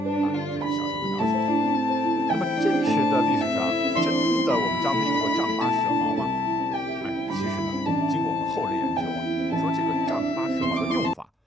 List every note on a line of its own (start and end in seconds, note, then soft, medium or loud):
0.00 1.15 G2 medium
0.00 0.17 D4 soft
0.00 0.92 D4 medium
0.00 1.22 C5 medium
0.00 0.07 D5 soft
0.05 0.35 D4 medium
0.05 0.59 B4 soft
0.05 0.37 D5 soft
0.25 0.55 D3 soft
0.34 0.62 F4 medium
0.45 0.74 D5 soft
0.62 0.94 D4 soft
0.62 1.15 B5 medium
0.62 1.20 B5 medium
0.82 1.12 D5 soft
1.02 1.20 G3 soft
1.19 2.82 A2 medium
1.19 1.49 E4 medium
1.19 2.32 A5 medium
1.19 2.27 A5 medium
1.34 1.56 C5 medium
1.48 1.77 D4 medium
1.48 1.70 E4 medium
1.62 2.06 C4 soft
1.76 2.32 C4 medium
1.89 2.11 C5 medium
2.04 2.25 E4 medium
2.17 2.39 C4 medium
2.30 2.52 E3 soft
2.30 2.59 E4 medium
2.30 2.81 G5 medium
2.30 2.84 G5 medium
2.45 2.67 C5 medium
2.58 3.43 D4 medium
2.58 2.81 E4 medium
2.73 2.94 C4 medium
2.85 4.46 A2 medium
2.85 3.42 A5 medium
2.85 3.37 A5 loud
3.01 3.22 C5 medium
3.14 3.36 E4 medium
3.28 3.72 C4 medium
3.41 3.70 C4 medium
3.41 3.97 E5 medium
3.41 3.92 E5 medium
3.55 3.77 C5 medium
3.69 3.98 E4 medium
3.69 3.91 E4 medium
3.84 4.05 C4 medium
3.95 4.18 E3 medium
3.95 4.25 D4 medium
3.95 4.46 C6 loud
3.95 4.50 C6 loud
4.10 4.31 C5 medium
4.24 4.50 C4 medium
4.24 4.45 E4 medium
4.37 4.50 C4 medium
4.51 6.13 B1 medium
4.51 5.07 E4 medium
4.51 5.62 B5 loud
4.51 5.56 B5 loud
4.65 4.87 E5 medium
4.79 5.00 E4 medium
4.93 5.36 A3 medium
5.06 5.35 D4 medium
5.20 5.41 E5 medium
5.33 5.55 E4 medium
5.33 5.60 E4 medium
5.47 5.69 A3 medium
5.60 5.83 B2 soft
5.60 5.89 E4 medium
5.60 6.12 A5 medium
5.60 6.16 A5 medium
5.74 5.96 E5 soft
5.88 6.17 D4 medium
5.88 6.11 E4 soft
6.03 6.17 A3 soft
6.16 7.82 C2 medium
6.16 6.67 E4 medium
6.16 6.76 A5 medium
6.16 6.69 A5 medium
6.32 6.54 E5 soft
6.46 6.68 E4 soft
6.59 7.04 C4 soft
6.72 7.03 G4 medium
6.72 7.26 G5 medium
6.72 7.29 G5 medium
6.88 7.10 E5 soft
7.01 7.32 E4 medium
7.01 7.24 E4 soft
7.17 7.38 C4 soft
7.30 7.52 G2 soft
7.30 7.59 G4 medium
7.30 7.82 B5 medium
7.30 7.87 B5 medium
7.45 7.66 E5 soft
7.58 7.80 E4 soft
7.58 7.85 E4 soft
7.73 7.86 C4 soft
7.85 9.48 A1 medium
7.85 8.14 D4 medium
7.85 8.98 A5 medium
7.85 8.93 A5 medium
8.00 8.22 E5 soft
8.12 8.97 C4 soft
8.12 8.36 E4 soft
8.28 8.72 C4 soft
8.55 8.77 E5 soft
8.69 8.91 E4 soft
8.83 9.05 C4 soft
8.96 9.19 E2 soft
8.96 9.23 E4 medium
8.96 9.51 G5 medium
8.96 9.48 G5 medium
9.11 9.33 E5 soft
9.24 10.09 E4 medium
9.24 9.47 E4 soft
9.39 9.61 C4 soft
9.52 11.13 A1 medium
9.52 10.09 A5 medium
9.52 10.04 A5 medium
9.66 9.88 E5 soft
9.80 10.02 E4 soft
9.94 10.38 C4 soft
10.07 10.35 D4 medium
10.07 10.19 E5 medium
10.07 10.64 E5 medium
10.33 11.13 C4 medium
10.33 10.57 E4 medium
10.48 10.70 C4 soft
10.61 10.84 E2 soft
10.61 10.74 C6 medium
10.61 10.77 C6 medium
10.76 10.98 E5 soft
10.76 10.92 D6 medium
10.76 10.89 D6 medium
10.89 11.11 E4 medium
10.89 11.03 C6 medium
10.89 11.06 C6 medium
11.03 11.13 C4 soft
11.03 11.13 A5 medium